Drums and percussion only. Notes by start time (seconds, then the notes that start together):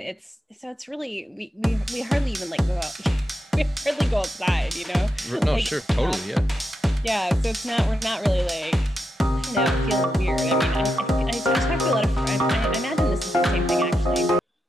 1.64 kick, ride
1.88 open hi-hat, ride
2.11 kick, snare, ride
2.35 open hi-hat, ride
2.59 kick, ride
2.82 open hi-hat, ride
2.95 ride
3.06 kick, snare, ride
3.19 ride
3.29 open hi-hat, ride
3.53 kick, ride
3.77 open hi-hat, ride
3.90 snare
4.00 kick, snare, ride
4.24 open hi-hat, ride
4.48 kick, ride
4.61 snare
4.71 open hi-hat, ride
4.84 snare
4.95 kick, snare, ride
5.08 ride
5.18 open hi-hat, ride
5.42 kick, ride
5.66 open hi-hat, ride
5.89 kick, snare, ride
6.13 snare, open hi-hat, ride
6.37 kick, ride
6.49 snare, ride
6.60 open hi-hat
6.73 ride
6.84 kick, snare, ride
6.97 ride
7.07 open hi-hat, ride
7.31 kick, ride
7.44 open hi-hat
7.55 open hi-hat, ride
7.68 snare
7.78 kick, snare, ride
8.02 open hi-hat, ride
8.26 kick, ride
8.39 snare
8.49 open hi-hat, ride
8.62 snare
8.73 kick, snare, ride
8.86 ride
8.96 open hi-hat, ride
9.20 kick, ride
9.44 open hi-hat, ride
9.67 kick, snare, clap, ride
9.91 open hi-hat, ride
10.04 high woodblock
10.15 kick, ride
10.38 open hi-hat, ride
10.51 ride
10.61 kick, snare, clap, ride
10.75 ride
10.85 open hi-hat, ride
10.98 high woodblock
11.09 kick, ride
11.33 open hi-hat, ride
11.46 snare
11.56 kick, snare, clap, ride
11.80 open hi-hat, ride
11.93 high woodblock
12.03 kick, ride
12.16 snare
12.27 open hi-hat, ride
12.40 snare, high woodblock
12.50 kick, snare, clap, ride
12.63 clap, ride
12.74 open hi-hat, ride
12.98 kick, ride
13.22 open hi-hat, ride
13.45 kick, snare, clap, ride
13.69 open hi-hat, ride
13.82 high woodblock
13.92 kick, ride
14.16 open hi-hat, ride
14.29 ride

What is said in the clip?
It's so it's really we we we hardly even like go out. we hardly go outside, you know? No, Like, sure, totally, yeah. yeah so it's not we're not really like i don't know it feels weird i mean i i, I, I talk to a lot of I, I imagine this is the same thing actually